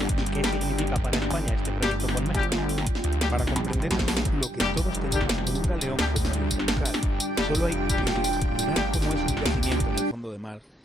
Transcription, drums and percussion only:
0.00 snare
0.09 kick, closed hi-hat
0.18 snare
0.26 closed hi-hat
0.35 closed hi-hat
0.44 snare, closed hi-hat
0.52 closed hi-hat
0.61 open hi-hat
0.78 snare, closed hi-hat
0.87 closed hi-hat
0.96 kick, closed hi-hat
1.04 closed hi-hat
1.13 snare, closed hi-hat
1.22 snare
1.30 open hi-hat
1.48 kick, closed hi-hat
1.65 closed hi-hat
1.83 snare, closed hi-hat
1.91 closed hi-hat
2.00 open hi-hat
2.08 snare
2.17 closed hi-hat
2.26 closed hi-hat
2.35 kick, closed hi-hat
2.43 closed hi-hat
2.52 snare, closed hi-hat
2.69 open hi-hat
2.78 snare
2.87 kick, closed hi-hat
2.95 snare
3.04 closed hi-hat
3.13 closed hi-hat
3.21 snare, closed hi-hat
3.30 closed hi-hat
3.39 kick, open hi-hat
3.47 snare
3.56 snare, closed hi-hat
3.65 closed hi-hat
3.73 kick, closed hi-hat
3.82 closed hi-hat
3.91 snare, closed hi-hat
3.99 kick, snare
4.08 snare, open hi-hat
4.17 snare
4.25 kick, closed hi-hat
4.43 closed hi-hat, tambourine
4.60 snare, closed hi-hat
4.77 kick, open hi-hat, tambourine
4.95 closed hi-hat
5.12 kick, closed hi-hat, tambourine
5.21 kick, snare
5.29 snare, closed hi-hat, tambourine
5.38 snare
5.47 open hi-hat, tambourine
5.55 tambourine
5.64 kick, closed hi-hat
5.81 closed hi-hat, tambourine
5.99 snare, closed hi-hat
6.16 kick, open hi-hat, tambourine
6.25 snare, tambourine
6.33 closed hi-hat
6.51 kick, closed hi-hat, tambourine
6.59 snare
6.68 snare, closed hi-hat, tambourine
6.77 kick
6.85 open hi-hat, tambourine
6.94 snare, tambourine
7.03 kick, closed hi-hat
7.20 closed hi-hat, tambourine
7.37 snare, closed hi-hat
7.55 kick, open hi-hat, tambourine
7.72 closed hi-hat
7.89 kick, closed hi-hat, tambourine
7.98 kick, snare
8.07 snare, closed hi-hat, tambourine
8.15 snare
8.24 open hi-hat, tambourine
8.33 tambourine
8.41 kick, closed hi-hat
8.59 closed hi-hat, tambourine
8.76 snare, closed hi-hat
8.94 kick, open hi-hat, tambourine
9.02 snare, tambourine
9.11 closed hi-hat
9.28 kick, closed hi-hat, tambourine
9.37 snare
9.46 snare, closed hi-hat, tambourine
9.54 kick
9.63 open hi-hat, tambourine
9.72 snare, tambourine
9.80 kick, closed hi-hat
9.98 closed hi-hat, tambourine

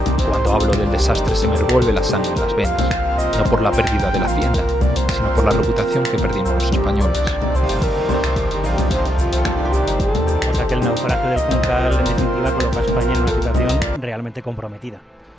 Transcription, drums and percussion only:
0.06 open hi-hat, low conga, cabasa
0.18 kick, open hi-hat, cabasa
0.33 open hi-hat
0.45 udu, cabasa
0.60 open hi-hat, cabasa
0.73 finger snap, kick, open hi-hat, low conga, cabasa
1.00 udu, cabasa
1.15 open hi-hat, cabasa
1.27 kick, open hi-hat, cabasa
1.42 open hi-hat, low conga
1.56 cabasa
1.69 finger snap, open hi-hat, cabasa
1.82 kick, open hi-hat, cabasa
1.97 open hi-hat
2.09 low conga, cabasa
2.24 open hi-hat, cabasa
2.36 kick, open hi-hat, cabasa
2.63 udu, cabasa
2.79 open hi-hat, low conga, cabasa
2.91 finger snap, kick, open hi-hat, cabasa
3.17 udu, cabasa
3.33 open hi-hat, cabasa
3.45 kick, open hi-hat, low conga, cabasa
3.72 udu, cabasa
3.87 finger snap, open hi-hat, cabasa
4.00 kick, open hi-hat, cabasa
4.14 open hi-hat, low conga
4.28 cabasa
4.42 open hi-hat, cabasa
4.54 kick, open hi-hat, cabasa
4.69 open hi-hat
4.81 low conga, udu, cabasa
4.96 open hi-hat, cabasa
5.09 finger snap, kick, open hi-hat, cabasa
5.36 udu, cabasa
5.51 open hi-hat, low conga, cabasa
5.63 kick, open hi-hat, cabasa
5.78 open hi-hat
5.91 cabasa
6.05 finger snap, open hi-hat, cabasa
6.18 kick, open hi-hat, low conga, cabasa
6.33 open hi-hat
6.46 cabasa
6.60 open hi-hat, cabasa
6.72 kick, open hi-hat, low conga, cabasa
6.99 udu, cabasa
7.15 open hi-hat, cabasa
7.27 finger snap, kick, open hi-hat, cabasa
7.42 low conga
7.55 udu, cabasa
7.69 open hi-hat, cabasa
7.82 kick, open hi-hat, cabasa
8.09 udu, low conga, cabasa
8.24 finger snap, open hi-hat, cabasa
8.36 kick, open hi-hat, cabasa
8.51 open hi-hat
8.64 cabasa
8.78 open hi-hat, low conga, cabasa
8.91 kick, open hi-hat, cabasa
9.05 open hi-hat
9.18 udu, cabasa
9.33 open hi-hat, cabasa
9.45 finger snap, kick, open hi-hat, low conga, cabasa
9.72 udu, cabasa
9.88 open hi-hat, cabasa
10.00 kick, open hi-hat, cabasa
10.15 open hi-hat, low conga
10.28 cabasa
10.42 finger snap, open hi-hat, cabasa
10.54 kick, open hi-hat, cabasa
10.69 open hi-hat
10.82 low conga, cabasa
10.97 open hi-hat, cabasa
11.09 kick, open hi-hat, cabasa
11.36 udu, cabasa
11.51 open hi-hat, low conga, cabasa
11.63 finger snap, kick, open hi-hat, cabasa
11.91 udu, cabasa
12.06 open hi-hat, cabasa
12.18 kick, open hi-hat, low conga, cabasa
12.45 udu, cabasa
12.60 finger snap, open hi-hat, cabasa
12.72 kick, open hi-hat, cabasa
12.88 open hi-hat, low conga
13.01 cabasa
13.15 open hi-hat, cabasa
13.27 kick, open hi-hat, cabasa
13.42 open hi-hat
13.54 udu, low conga, cabasa
13.69 open hi-hat, cabasa
13.82 finger snap, kick, open hi-hat, cabasa

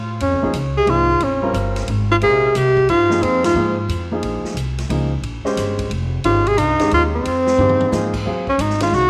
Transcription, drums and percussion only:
0.20 ride
0.53 hi-hat pedal, ride
0.87 ride
1.20 ride
1.54 hi-hat pedal, ride
1.76 snare, ride
1.88 ride
2.21 ride
2.55 hi-hat pedal, ride
2.77 kick
2.89 ride
3.11 snare
3.23 ride
3.44 snare, ride
3.89 hi-hat pedal, ride
4.23 ride
4.45 snare
4.57 hi-hat pedal, ride
4.78 snare, ride
4.90 ride
5.23 ride
5.45 snare
5.57 snare, hi-hat pedal, ride
5.79 kick, ride
5.91 ride
6.24 ride
6.47 ride
6.58 hi-hat pedal, ride
6.79 snare, ride
6.91 ride
7.25 ride
7.47 snare
7.58 high tom
7.69 high tom
7.81 high tom
7.92 snare, hi-hat pedal
8.14 kick, crash
8.47 kick
8.59 hi-hat pedal, ride
8.70 snare
8.80 snare, ride
8.92 snare

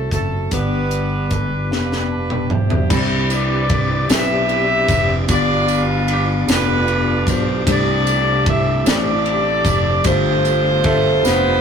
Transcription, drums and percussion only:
0.11 kick, closed hi-hat
0.51 kick, closed hi-hat
0.91 closed hi-hat
1.31 kick, closed hi-hat
1.72 snare
1.92 snare
2.30 mid tom
2.50 mid tom
2.70 floor tom
2.90 kick, crash, tambourine
3.30 ride bell, tambourine
3.69 kick, ride bell
4.10 snare, ride bell, tambourine
4.49 ride bell
4.88 kick, ride bell, tambourine
5.28 kick, ride bell, tambourine
5.68 ride bell, tambourine
6.08 ride bell
6.48 snare, ride bell, tambourine
6.88 ride bell
7.27 kick, ride bell, tambourine
7.67 kick, ride bell, tambourine
8.07 ride bell, tambourine
8.46 kick, ride bell
8.86 snare, ride bell, tambourine
9.26 ride bell
9.65 kick, ride bell, tambourine
10.04 kick, ride bell, tambourine
10.45 ride bell, tambourine
10.84 kick, ride bell
11.25 snare, tambourine

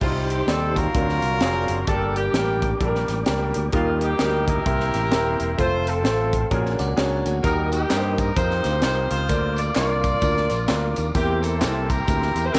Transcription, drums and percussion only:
0.01 kick, crash
0.30 closed hi-hat
0.48 snare, closed hi-hat
0.76 kick, closed hi-hat
0.95 kick, closed hi-hat
1.09 snare
1.22 closed hi-hat
1.41 snare, closed hi-hat
1.68 closed hi-hat
1.87 kick, closed hi-hat
2.16 closed hi-hat
2.34 snare, closed hi-hat
2.62 kick, closed hi-hat
2.81 kick, closed hi-hat
2.95 snare
3.08 snare, closed hi-hat
3.26 snare, closed hi-hat
3.54 closed hi-hat
3.72 kick, closed hi-hat
4.01 closed hi-hat
4.19 snare, closed hi-hat
4.48 kick, closed hi-hat
4.66 kick, closed hi-hat
4.80 snare
4.94 snare, closed hi-hat
5.12 snare, closed hi-hat
5.40 closed hi-hat
5.59 kick, closed hi-hat
5.87 closed hi-hat
6.05 snare, closed hi-hat
6.33 kick, closed hi-hat
6.51 kick, closed hi-hat
6.66 snare
6.79 snare, closed hi-hat
6.97 snare, closed hi-hat
7.26 closed hi-hat
7.44 kick, closed hi-hat, tambourine
7.72 closed hi-hat, tambourine
7.90 snare, clap, closed hi-hat, tambourine
8.18 kick, closed hi-hat, tambourine
8.37 kick, closed hi-hat, tambourine
8.51 snare
8.64 snare, closed hi-hat, tambourine
8.82 snare, clap, closed hi-hat, tambourine
9.10 closed hi-hat, tambourine
9.29 kick, closed hi-hat, tambourine
9.56 closed hi-hat, tambourine
9.75 snare, clap, closed hi-hat, tambourine
10.04 kick, closed hi-hat, tambourine
10.21 kick, closed hi-hat, tambourine
10.37 snare
10.50 snare, closed hi-hat, tambourine
10.68 snare, clap, closed hi-hat, tambourine
10.96 closed hi-hat, tambourine
11.14 kick, closed hi-hat, tambourine
11.43 closed hi-hat, tambourine
11.61 snare, clap, closed hi-hat, tambourine
11.90 kick, closed hi-hat, tambourine
12.07 kick, closed hi-hat, tambourine
12.22 snare
12.36 closed hi-hat, tambourine
12.55 snare, clap, closed hi-hat, tambourine

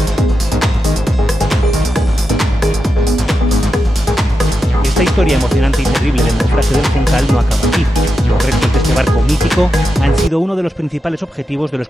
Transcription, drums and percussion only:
0.07 snare, closed hi-hat
0.18 kick, closed hi-hat
0.29 closed hi-hat
0.40 snare, closed hi-hat, open hi-hat
0.52 closed hi-hat
0.62 kick, cross-stick, snare, clap, closed hi-hat
0.74 closed hi-hat
0.84 closed hi-hat, open hi-hat
0.96 closed hi-hat
1.07 kick, closed hi-hat
1.29 cross-stick, closed hi-hat, open hi-hat
1.40 snare, closed hi-hat
1.51 kick, snare, clap, closed hi-hat
1.73 closed hi-hat, open hi-hat
1.85 closed hi-hat
1.96 kick, cross-stick, closed hi-hat
2.07 snare
2.18 closed hi-hat, open hi-hat
2.29 snare, closed hi-hat
2.40 kick, snare, clap, closed hi-hat
2.62 cross-stick, closed hi-hat, open hi-hat
2.74 closed hi-hat
2.84 kick, closed hi-hat
3.07 closed hi-hat, open hi-hat
3.18 snare, closed hi-hat
3.29 kick, cross-stick, snare, clap, closed hi-hat
3.51 open hi-hat
3.63 snare, closed hi-hat
3.73 kick, cross-stick, closed hi-hat, ride
3.85 closed hi-hat
3.96 snare, closed hi-hat, open hi-hat, ride
4.07 closed hi-hat
4.18 kick, snare, clap, closed hi-hat, ride
4.29 closed hi-hat
4.40 cross-stick, closed hi-hat, open hi-hat, ride
4.52 closed hi-hat
4.62 kick, closed hi-hat, ride
4.84 closed hi-hat, open hi-hat, ride
4.96 snare, closed hi-hat
5.07 kick, cross-stick, snare, clap, closed hi-hat, ride
5.29 closed hi-hat, open hi-hat, ride
5.41 closed hi-hat
5.51 kick, closed hi-hat, ride
5.63 snare
5.73 cross-stick, closed hi-hat, open hi-hat, ride
5.85 snare, closed hi-hat
5.96 kick, snare, clap, closed hi-hat, ride
6.18 closed hi-hat, open hi-hat, ride
6.29 closed hi-hat
6.40 kick, cross-stick, closed hi-hat, ride
6.62 closed hi-hat, open hi-hat, ride
6.74 snare, closed hi-hat
6.85 kick, snare, clap, closed hi-hat, ride
7.07 cross-stick, open hi-hat, ride
7.18 snare, closed hi-hat
7.29 kick, closed hi-hat, ride
7.41 closed hi-hat
7.51 snare, closed hi-hat, open hi-hat, ride
7.63 closed hi-hat
7.73 kick, cross-stick, snare, clap, closed hi-hat, ride
7.85 closed hi-hat
7.96 closed hi-hat, open hi-hat, ride
8.07 closed hi-hat
8.18 kick, closed hi-hat, ride
8.40 cross-stick, snare, closed hi-hat, open hi-hat, ride
8.52 snare, closed hi-hat
8.62 kick, snare, clap, closed hi-hat, ride
8.74 snare, closed hi-hat
8.85 closed hi-hat, open hi-hat, ride
8.96 closed hi-hat
9.07 kick, cross-stick, closed hi-hat, ride
9.18 snare
9.29 closed hi-hat, open hi-hat, ride
9.41 snare, closed hi-hat
9.51 kick, snare, clap, closed hi-hat, ride
9.73 cross-stick, closed hi-hat, open hi-hat, ride
9.85 closed hi-hat
9.96 kick, closed hi-hat, ride
10.18 kick, closed hi-hat, open hi-hat, ride

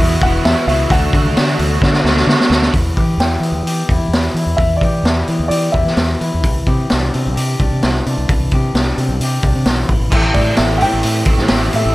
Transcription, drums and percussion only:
0.22 kick, open hi-hat
0.45 snare, open hi-hat
0.69 open hi-hat
0.90 kick, open hi-hat
1.13 kick, open hi-hat
1.37 snare, open hi-hat
1.59 open hi-hat
1.82 kick, snare
1.93 snare
2.05 snare
2.17 snare
2.29 snare
2.40 snare
2.51 snare
2.62 snare
2.74 kick, open hi-hat
2.97 kick, open hi-hat
3.20 snare, open hi-hat
3.43 open hi-hat
3.67 open hi-hat
3.89 kick, open hi-hat
4.13 snare, open hi-hat
4.36 open hi-hat
4.58 kick, open hi-hat
4.81 kick, open hi-hat
5.05 snare, open hi-hat
5.28 open hi-hat
5.51 open hi-hat
5.74 kick, open hi-hat
5.87 snare
5.97 snare, open hi-hat
6.21 open hi-hat
6.44 kick, open hi-hat
6.67 kick, open hi-hat
6.90 snare, open hi-hat
7.14 open hi-hat
7.37 open hi-hat
7.59 kick, open hi-hat
7.83 snare, open hi-hat
8.06 open hi-hat
8.29 kick, open hi-hat
8.51 kick, open hi-hat
8.75 snare, open hi-hat
8.98 open hi-hat
9.21 open hi-hat
9.42 kick, open hi-hat
9.65 snare, open hi-hat
9.89 kick, open hi-hat
10.12 kick, crash
10.34 kick, open hi-hat
10.57 snare, open hi-hat
10.81 open hi-hat
11.03 open hi-hat
11.25 kick, open hi-hat
11.38 snare
11.48 snare, open hi-hat
11.73 open hi-hat

